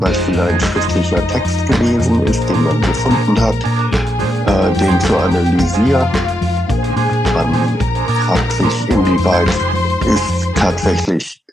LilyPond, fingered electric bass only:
\new Staff \with { instrumentName = "Fingered electric bass" } { \clef bass \time 4/4 \key f \dorian \tempo 4 = 108 f,,8 f,16 f,16 f,,16 f,,16 f,8 f,,8 f,8 f,,8 f,8 | bes,,8 bes,16 bes,16 bes,,16 bes,,16 bes,8 bes,,8 bes,8 bes,,8 bes,8 | f,,8 f,16 f,16 f,,16 f,,16 f,8 f,,8 f,8 f,,8 f,8 | bes,,8 bes,16 bes,16 bes,,16 bes,,16 bes,8 bes,,8 bes,8 bes,,8 bes,8 |
f,,8 f,16 f,16 f,,16 f,,16 f,8 f,,8 f,8 f,,8 f,8 | }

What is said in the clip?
Beispiel ein schriftlicher Text gewesen ist, den man gefunden hat, äh, den zu analysieren. Man fragt sich, inwieweit ist tatsächlich